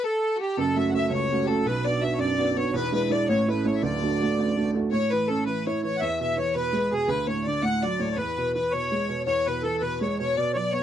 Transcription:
0.04 fiddle A4, accordion A4
0.21 fiddle A4
0.36 fiddle F#4
0.40 fiddle G4, accordion G4
0.57 upright piano F#1 F#2, fiddle A4, accordion A4
0.76 upright piano A3 C#4 F#4, fiddle E5, accordion E5
0.89 upright piano A3 C#4 F#4, accordion F#5
0.95 fiddle E5, accordion E5
1.10 upright piano C#2, fiddle C#5, accordion C#5
1.31 upright piano A3 C#4 F#4
1.45 upright piano A3, accordion G4, fiddle A4
1.49 upright piano C#4 F#4, accordion A4
1.66 upright piano B1 B2, fiddle B4, accordion B4
1.84 upright piano B3 D4 F#4, fiddle D5, accordion D5
2.01 upright piano B3 D4 F#4, fiddle E5, accordion E5
2.13 accordion C#5
2.18 upright piano F#2, accordion D5, fiddle D5
2.38 upright piano B3 D4 F#4
2.53 upright piano B3 D4 F#4, accordion D5
2.57 fiddle C#5, accordion C#5
2.73 upright piano E1 E2, fiddle B4, accordion B4
2.92 upright piano G#3 D4 E4, fiddle B4, accordion B4
3.10 upright piano G#3 D4 E4, fiddle D5, accordion D5
3.28 upright piano A1 A2, fiddle C#5, accordion C#5
3.48 upright piano A3 C#4 E4, fiddle B4, accordion B4
3.65 upright piano A3 C#4 E4, accordion C#5, fiddle C#5
3.75 accordion E5
3.82 upright piano D1 D2, fiddle D5, accordion D5
4.02 upright piano A3 D4 F#4
4.20 upright piano A3 D4 F#4
4.38 upright piano A1
4.56 upright piano A3 D4 F#4
4.75 upright piano A3 D4 F#4
4.91 upright piano A2, fiddle C#5, accordion C#5
5.10 upright piano E3, fiddle B4, accordion B4
5.27 upright piano C#4, accordion A4, fiddle A4
5.45 upright piano E3, accordion B4, fiddle B4
5.66 upright piano E4, accordion C#5, fiddle C#5
5.83 upright piano E3, accordion C#5, fiddle C#5
5.97 accordion E5 F#5
6.02 upright piano E2, fiddle E5
6.20 upright piano B2, accordion E5, fiddle E5
6.37 upright piano E3, accordion C#5, fiddle C#5
6.54 upright piano B2, fiddle B4, accordion B4
6.73 upright piano G#3
6.92 upright piano B2, accordion G#4, fiddle G#4
7.08 upright piano D2, accordion B4, fiddle B4
7.27 upright piano A2, fiddle C#5, accordion C#5
7.45 upright piano D3, fiddle D5, accordion D5
7.63 upright piano A2, fiddle F#5, accordion F#5
7.82 upright piano F#3, accordion D5, fiddle D5
7.99 upright piano A2, accordion C#5
8.11 accordion C#5
8.17 upright piano E2, fiddle B4, accordion B4
8.37 upright piano B2
8.54 upright piano E3, accordion B4, fiddle B4
8.71 upright piano B2, accordion C#5, fiddle C#5
8.92 upright piano G#3
9.09 upright piano B2
9.27 upright piano E2, fiddle C#5, accordion C#5
9.46 upright piano B2, accordion B4, fiddle B4
9.62 upright piano E3, accordion A4, fiddle A4
9.78 upright piano B2, accordion A4 B4
9.83 fiddle B4
10.01 upright piano G#3, accordion C#5, fiddle C#5
10.19 upright piano B2, accordion C#5, fiddle C#5
10.37 upright piano B2, accordion D5, fiddle D5
10.53 upright piano F#3, accordion C#5 D5, fiddle D5
10.71 upright piano B3, fiddle C#5, accordion C#5

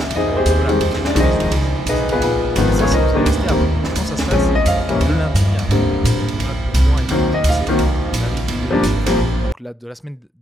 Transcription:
Already playing: upright bass C#2
0.10 upright bass F2, ride
0.16 grand piano D#4 G#4 C5 D#5
0.37 grand piano C4 G4 G#4 C5
0.45 upright bass D#2, hi-hat pedal, ride
0.50 grand piano C4 G4 G#4 C5
0.67 grand piano D#3 G3 G#3 C4, ride
0.80 upright bass F2, ride
0.93 snare
1.04 grand piano D4 D5, muted upright bass stroke, snare
1.15 upright bass C2, grand piano D#3 F3 G#3 D#4, hi-hat pedal, ride
1.20 grand piano D#4 G#4 C5 D#5
1.28 upright bass G#1
1.39 upright bass F1, ride
1.51 upright bass C#2, ride
1.86 upright bass B1, grand piano D#4 G#4 B4 D#5, hi-hat pedal, ride
2.09 grand piano B3 F4 G#4 B4, ride
2.21 upright bass A#1, grand piano B3 F4 G#4 B4, ride
2.56 upright bass G#1, grand piano D#3 F3 G#3 B3, hi-hat pedal, ride
2.79 grand piano C#4 F4 G#4 C#5, ride
2.91 upright bass C2, grand piano A#4 C5 D#5, ride
2.95 grand piano D#4
3.15 grand piano D#3 G3 A#3 D4
3.25 upright bass D2, hi-hat pedal, ride
3.48 grand piano D#3 G3 A#3 C4, kick, ride
3.60 upright bass D#2
3.84 snare
3.95 upright bass D2, hi-hat pedal, ride
4.18 snare, ride
4.31 upright bass A#1, grand piano F3 G#3 C4 C#4, ride
4.55 grand piano D#5
4.66 upright bass F2, grand piano F5, hi-hat pedal, ride
4.77 upright bass C#2
4.89 upright bass A#1, grand piano E3 G3 A#3 C#4, ride
5.00 upright bass D#2, ride
5.34 upright bass G2, hi-hat pedal, ride
5.59 ride
5.69 upright bass G#2, grand piano D3 G3 A#3 C4, ride
5.92 muted upright bass stroke
6.04 upright bass A#2, hi-hat pedal, ride
6.28 ride
6.39 upright bass A#1, ride
6.74 upright bass C2, hi-hat pedal, ride
6.97 ride
7.09 upright bass D#2, grand piano D#3 F#3 A#3 C4, ride
7.34 grand piano D#5
7.44 upright bass D2, hi-hat pedal, ride
7.49 grand piano F5
7.67 grand piano D#3 F#3 A#3 C4, muted upright bass stroke, ride
7.78 upright bass C2, ride
8.13 upright bass A#1, hi-hat pedal, ride
8.37 ride
8.48 upright bass G1, ride
8.71 grand piano F3 G3 A#3 D4
8.83 upright bass G#1, hi-hat pedal, ride
9.06 grand piano F3 G3 A#3 C4, snare, ride
9.18 upright bass A#1

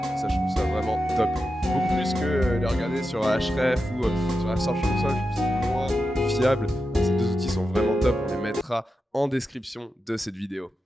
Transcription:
Already playing: upright bass C#2, nylon-string guitar C#3 A#3 C#4, flute F#5
0.03 cross-stick, closed hi-hat
0.29 upright bass F#2, kick, closed hi-hat
0.56 upright bass D#2, nylon-string guitar D#3 A#3 C#4 F#4, flute F5, kick, cross-stick, closed hi-hat
0.82 closed hi-hat
0.87 flute F#5
1.09 nylon-string guitar A#3 C#4 F#4, closed hi-hat
1.36 flute G#5, kick, cross-stick, closed hi-hat
1.63 upright bass G#1, nylon-string guitar G#2 F#3 A#3 C4, flute F#5, kick, closed hi-hat
1.89 upright bass D#2, nylon-string guitar F#3 A#3 C4, closed hi-hat
2.15 flute D#5, cross-stick, closed hi-hat
2.42 upright bass G#1, kick, closed hi-hat
2.69 upright bass C#2, nylon-string guitar C#3 F3 G#3 C4, flute F5, kick, closed hi-hat
2.96 closed hi-hat
3.22 nylon-string guitar F3 G#3 C4, flute D#5, cross-stick, closed hi-hat
3.49 kick, closed hi-hat
3.76 upright bass G#1, nylon-string guitar G#2, flute F5, kick, closed hi-hat
4.03 upright bass G#1, nylon-string guitar F3 G#3 C4, closed hi-hat
4.29 cross-stick, closed hi-hat
4.56 upright bass C#2, flute G#5, kick, closed hi-hat
4.83 upright bass G#1, nylon-string guitar G#2 F#3 B3 D#4, kick, cross-stick, closed hi-hat
5.09 closed hi-hat
5.36 nylon-string guitar F#3 B3 D#4, flute F#5, closed hi-hat
5.62 kick, cross-stick, closed hi-hat
5.88 upright bass C#2, nylon-string guitar C#3 B3 F4 G#4, flute F5, kick, closed hi-hat
6.15 upright bass G#1, nylon-string guitar B3 F4 G#4, closed hi-hat
6.42 cross-stick, closed hi-hat
6.68 upright bass C#2, kick, closed hi-hat
6.95 upright bass F#2, nylon-string guitar F#3 A#3 F4 G#4, kick, closed hi-hat
7.22 closed hi-hat
7.48 upright bass F#2, cross-stick, closed hi-hat
7.75 grand piano G#3 A#3 F4 C5, nylon-string guitar A#3 F4 G#4, kick, closed hi-hat
8.01 upright bass C#2, nylon-string guitar C#3, grand piano C#5, kick, closed hi-hat
8.28 grand piano F4, closed hi-hat
8.54 nylon-string guitar A#3 F4 G#4, cross-stick, closed hi-hat

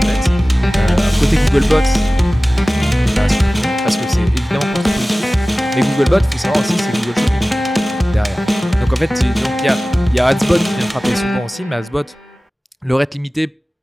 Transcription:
Already playing: detuned saw bass G1, clean electric guitar C4
0.02 snare, ride
0.15 ride
0.25 clean electric guitar F3, kick, ride
0.39 detuned saw bass B1, kick
0.50 ride
0.63 clean electric guitar G3
0.74 detuned saw bass F1, clean electric guitar G3, ride
0.88 clean electric guitar F3, ride
0.98 clean electric guitar G3, snare, open hi-hat
1.12 snare
1.22 snare, ride
1.36 clean electric guitar B3
1.47 clean electric guitar G3, kick, ride
1.60 snare
1.71 clean electric guitar C4, ride
1.84 ride
1.95 snare, ride
2.19 clean electric guitar F3, kick, ride
2.33 detuned saw bass B1, kick
2.43 ride
2.58 clean electric guitar G3, ride
2.68 detuned saw bass D2, clean electric guitar G3, snare, ride
2.82 clean electric guitar F4, snare
2.92 detuned saw bass B1, clean electric guitar B3, ride
3.06 snare
3.16 detuned saw bass G1, clean electric guitar B3, ride
3.30 clean electric guitar C4, snare
3.40 clean electric guitar G3, kick, ride
3.54 snare
3.63 clean electric guitar C4, ride
3.78 ride
3.88 snare, ride
4.03 ride
4.13 clean electric guitar F3, kick, ride
4.27 kick
4.37 ride
4.51 clean electric guitar G3
4.61 clean electric guitar G3, ride
4.75 clean electric guitar F3, ride
4.85 clean electric guitar G3, snare, open hi-hat
4.99 snare
5.09 snare, ride
5.23 clean electric guitar B3
5.33 clean electric guitar G3, kick, ride
5.48 snare
5.58 clean electric guitar C4, ride
5.72 ride
5.82 snare, ride
6.06 clean electric guitar F3, kick, ride
6.20 kick
6.32 ride
6.44 clean electric guitar G3, ride
6.54 clean electric guitar G3, snare, ride
6.68 clean electric guitar F3, snare
6.79 clean electric guitar G3, ride
6.93 snare
7.03 ride
7.17 clean electric guitar B3, snare
7.27 clean electric guitar G3, kick, ride
7.41 snare
7.51 clean electric guitar C4, ride
7.65 ride
7.75 snare, ride
7.90 ride
8.00 clean electric guitar F3, kick, ride
8.14 kick
8.25 ride
8.38 clean electric guitar G3
8.48 clean electric guitar G3, snare, ride
8.62 clean electric guitar F3, ride
8.72 clean electric guitar G3, kick, ride
8.87 kick
8.96 ride
9.10 clean electric guitar B3
9.21 clean electric guitar G3, kick, ride
9.35 snare
9.45 clean electric guitar C4, ride
9.59 ride
9.69 snare, ride
9.93 clean electric guitar F3, kick, ride
10.07 kick
10.17 ride
10.31 clean electric guitar G3, ride
10.41 clean electric guitar G3, snare, ride
10.49 snare, ride
10.55 clean electric guitar F3, snare, ride
10.60 snare, ride
10.65 clean electric guitar G3, ride
10.79 snare
10.90 ride
11.04 clean electric guitar B3, snare
11.14 clean electric guitar G3

